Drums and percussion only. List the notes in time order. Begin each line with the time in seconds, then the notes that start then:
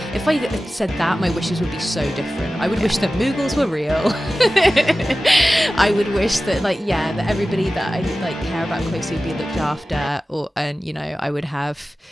0.13 kick, crash
0.50 kick, snare, crash
0.88 kick, crash
1.26 kick, snare, crash
1.63 kick, crash
2.01 kick, snare, crash
2.38 kick, crash
2.76 kick, snare, crash
3.13 kick, crash
3.51 kick, snare, crash
3.89 kick, crash
4.27 kick, snare, crash
4.64 kick, crash
5.01 kick, snare, crash
5.40 kick, crash
5.78 kick, snare, crash
6.16 kick, crash
6.53 kick, snare, crash
6.91 kick, crash
7.28 kick, snare, crash
7.66 kick, crash
8.04 kick, snare, crash
8.41 kick, crash
8.79 kick, snare, crash
9.17 kick, crash
9.54 kick, snare, crash
9.92 kick, crash